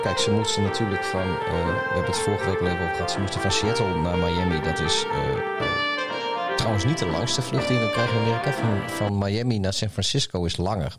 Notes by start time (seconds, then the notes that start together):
Already playing: G2
0.04 C4 C5
0.17 A#3 A#4, frame drum
0.42 A3 A4
0.66 G3 G4, frame drum
0.73 F4
0.78 G4
0.90 G3 G4
1.16 A#3 A#4, frame drum
1.40 A3 A4
1.51 A#3 A#4 C5
1.64 G2 C4 C5, frame drum
2.01 A#3 A#4
2.13 A3 A4, frame drum
2.39 G3 G4
2.50 A3 A4
2.63 G3 G4, frame drum
3.01 F3 F4
3.13 E3 E4, frame drum
3.38 G4
3.49 A3 A4
3.62 A#3 A#4, frame drum
4.11 A#3 A#4, frame drum
4.37 A3 A4
4.49 G3 G4
4.61 G3 G4, frame drum
4.85 A3 A4
4.98 A#4
5.10 A3 A4, frame drum
5.35 G4
5.55 E5
5.60 G2 D4 D5, riq, frame drum
5.87 riq
5.97 C4 C5
6.09 A#3 A#4, riq, frame drum
6.35 F3 F4
6.48 G4
6.59 E3 E4, riq, frame drum
6.86 riq
7.09 riq, frame drum
7.52 E5
7.58 D4 D5, riq, frame drum
7.84 riq
7.95 C4 C5
8.07 A#3 A#4, riq, frame drum
8.30 F3 F4
8.42 G3 G4
8.56 E3 E4, riq, frame drum
8.63 D4
8.69 E3 E4
8.82 riq, frame drum